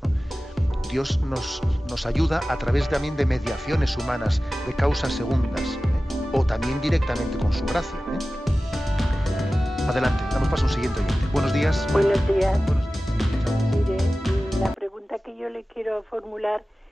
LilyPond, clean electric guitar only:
\new Staff \with { instrumentName = "Clean electric guitar" } { \time 4/4 \key g \major \tempo 4 = 114 r8 <fis' g' a' b'>16 r8 <fis' g' a' b'>16 r4 <fis' g' a' b'>8 r4 | r8 <fis' g' a' b'>16 r8 <fis' g' a' d''>16 r4 <fis' g' a' d''>8 g''8 e''8 | r8 <c' g' a' b'>16 r8 <c' g' a' b'>16 r4 <c' g' a' c''>8 r4 | r8 <c' g' a' b'>16 r8 <c' g' a' c''>16 r4 <c' g' a' b'>8 r4 |
r1 | r1 | r1 | }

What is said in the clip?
¿no? Dios nos, nos, ayuda a través también de mediaciones humanas, de causas segundas, ¿eh? o también directamente con su gracia. ¿eh? Adelante, damos paso a un siguiente oyente. Buenos días. Buenos días. Buenos días, sí, le escuchamos. Mire, mm, la pregunta que yo le quiero formular